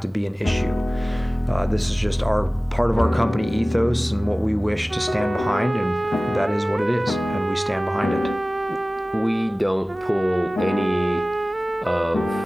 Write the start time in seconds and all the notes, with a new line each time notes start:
0.45 E1 G#3 B3 D#4
0.49 F#4
2.97 D#2 G3 B3 C#4
3.02 F#4
4.91 F#4
5.07 G4 D#5
5.20 D#4 B4
5.38 B3 G4
5.53 G#4
6.12 E2 G#3 B3 D#4 F#4
6.48 A4
6.79 B4
7.07 E2 G#3 B3 D#4 G#4
7.73 G4
8.02 D#2 G3 B3 C#4 F#4
9.89 F4
9.95 F#4
10.56 G#3 B3 D#4 F#4 G#4
11.54 A4
11.85 B4
12.14 G2 A#3 D4 F4 G4 A4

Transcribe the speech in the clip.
to be an issue. Uh, this is just our part of our company ethos and what we wish to stand behind, and that is what it is, and we stand behind it. We don't pull any of